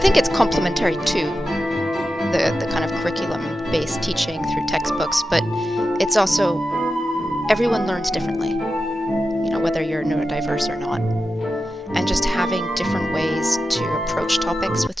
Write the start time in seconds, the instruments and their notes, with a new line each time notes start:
Already playing: bassoon E3, clarinet E4, oboe A4, flute section A5
0.05 double bass section C#2, tuba C#2, cello section C#3, french horn section A3 E4, viola section E4, violin section A4 E5, celesta G5
0.28 double bass section C#2, tuba C#2, cello section C#3, viola section E4, violin section A4 E5
0.51 double bass section D2, tuba D2, cello section D3, bassoon D3, french horn section A3 F4, viola section F4, clarinet F4, violin section A4 D5, celesta A5, flute section A5
0.76 double bass section D2, tuba D2, cello section D3, viola section F4, violin section A4 D5
0.98 double bass section D2, tuba D2, cello section D3, french horn section A3 F4, viola section F4, violin section A4 D5, celesta D6
1.22 double bass section D2, tuba D2, cello section D3, viola section F4, violin section A4 D5
1.45 tuba G1, double bass section G1, cello section G2, french horn section E3 E4, bassoon E3, clarinet E4, viola section E4, oboe G4, violin section G4 E5, flute section E5, celesta A#5
1.70 tuba G1, double bass section G1, cello section G2, viola section E4, violin section G4 E5
1.88 celesta C6
1.93 tuba G1, double bass section G1, cello section G2, french horn section E3 E4, viola section E4, violin section G4 E5, celesta A#5
2.17 tuba G1, double bass section G1, cello section G2, viola section E4, violin section G4 E5
2.42 double bass section A1, tuba A1, cello section A2, french horn section E3 C#4, clarinet C#4, viola section C#4, violin section E4 E5, oboe A4, celesta A5
2.67 double bass section A1, tuba A1, cello section A2, viola section C#4, violin section E4 E5
2.91 tuba A1, double bass section A1, cello section A2, french horn section E3, viola section C#4, violin section E4 E5
3.16 double bass section A1, tuba A1, cello section A2, french horn section F3, viola section C#4, violin section E4 E5
3.40 double bass section A1, tuba A1, cello section A2, french horn section E3, viola section C#4, violin section E4 E5
3.64 double bass section A1, tuba A1, cello section A2, french horn section G3, viola section C#4, violin section E4 E5, flute section A5
3.88 double bass section A1, tuba A1, cello section A2, french horn section F3, viola section C#4, violin section E4 E5, flute section G5
4.13 double bass section A1, tuba A1, cello section A2, french horn section E3, viola section C#4, violin section E4 E5
4.36 double bass section D2, tuba D2, cello section D2, flute section A5
4.83 bassoon F3, viola section A3, clarinet D4, violin section F4 D5, oboe A4, flute section D6
5.07 flute section A#5
5.31 tuba A1, double bass section A1, cello section A2, french horn section F4, flute section A5
5.78 bassoon F3, viola section A3, clarinet D4, violin section F4 D5, oboe A4
6.02 flute section A5
6.25 cello section D2, tuba D2, double bass section D2, french horn section D4, flute section B5
6.72 bassoon E3, viola section G#3, clarinet B3, french horn section E4, violin section E4 B4, oboe G#4
7.19 cello section D2, double bass section D2, tuba D2, french horn section F#4
7.43 flute section G#5
7.67 bassoon E3, viola section G#3, clarinet B3, violin section E4 B4, oboe G#4, flute section F#5
8.12 cello section C#2, double bass section C#2, tuba C#2, french horn section E4, flute section G5
8.60 bassoon E3, viola section A3, clarinet A3, violin section E4 A4, french horn section E4, oboe A4, flute section A5
9.07 cello section C#2, tuba C#2, double bass section C#2, flute section E5
9.54 bassoon E3, viola section A3, clarinet A3, violin section E4 A4, oboe A4
9.78 flute section E5
10.01 cello section D2, double bass section D2, tuba D2, french horn section D4, flute section F5
10.48 bassoon D3, viola section A3, clarinet A3, violin section D4 A4, french horn section F4, oboe A4
10.95 tuba A1, double bass section A1, cello section A2, french horn section A4
11.42 bassoon D3, viola section A3, clarinet A3, violin section D4 A4, oboe A4
11.89 double bass section G1, tuba G1, cello section G2, bassoon D3, clarinet A#3, french horn section G4, oboe G4, flute section A#5
12.34 viola section A#3, violin section D4 G4, french horn section A#4, flute section D6
12.60 flute section C6
12.82 tuba G1, double bass section G1, cello section G2, bassoon E3, french horn section G4, flute section A#5
13.28 viola section A#3, violin section E4 G4
13.53 flute section A#5
13.74 tuba A1, double bass section A1, cello section A2, clarinet A3, french horn section E4, oboe A4, flute section C6
14.21 viola section A3, violin section E4 C5, flute section E6
14.67 double bass section A1, tuba A1, cello section A2, bassoon F3, clarinet C4, french horn section A4, flute section C6